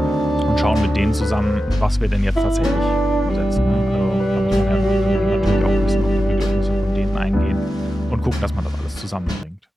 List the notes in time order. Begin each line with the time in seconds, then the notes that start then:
Already playing: D2 D#3 F#3 A3 C4 D4
0.75 F#4, brush sweep, snare, hi-hat pedal
0.99 A4
1.21 B4
1.44 C5
1.68 G1, brush sweep, snare
2.36 E4
2.60 E3 A3 B3, brush sweep, snare, hi-hat pedal
2.64 D4
3.29 G3
3.56 B1, brush sweep
4.20 B4
4.51 A1 G4, brush sweep, snare, hi-hat pedal
4.82 F#4
5.15 E4
5.41 G1 E3 A3, brush sweep, snare
5.49 B3 D4
6.40 brush sweep, snare, hi-hat pedal
7.33 D2 B3 D4 E4, brush sweep
8.31 brush sweep, snare, hi-hat pedal
8.93 muted upright bass stroke, snare
9.26 G2, brush sweep, snare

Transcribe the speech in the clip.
und schauen mit denen zusammen, was wir denn jetzt tatsächlich umsetzen. Ne? Also da muss man ja dann natürlich auch ein bisschen auf die Bedürfnisse von denen eingehen und gucken, dass man das alles zusammenbringt.